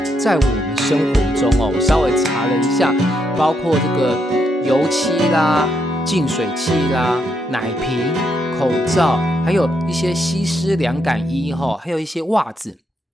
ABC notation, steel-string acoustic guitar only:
X:1
M:4/4
L:1/16
Q:"Swing 16ths" 1/4=82
K:Emix
V:1 name="Steel-string acoustic guitar"
[C,G,CFG]2 [G,CFG]2 [C,G,CFG]2 [G,CFG] [CFG]2 [CFG] [G,CFG] [CFG] [C,G,CFG]3 [CFG] | [B,,F,B,DFc]2 [B,DFc]2 [B,,F,B,DFc]2 [B,DFc] [B,DFc]2 [B,DFc] [B,DFc] [B,DFc] [B,,F,B,DFc]2 [E,,E,G,B,EF]2- | [E,,E,G,B,EF]2 [G,B,EF]2 [E,,E,G,B,EF]2 [G,B,EF] [G,B,EF]2 [G,B,EF] [G,B,EF] [G,B,EF] [E,,E,G,B,EF]3 [G,B,EF] | [E,,E,G,B,EF]16 |]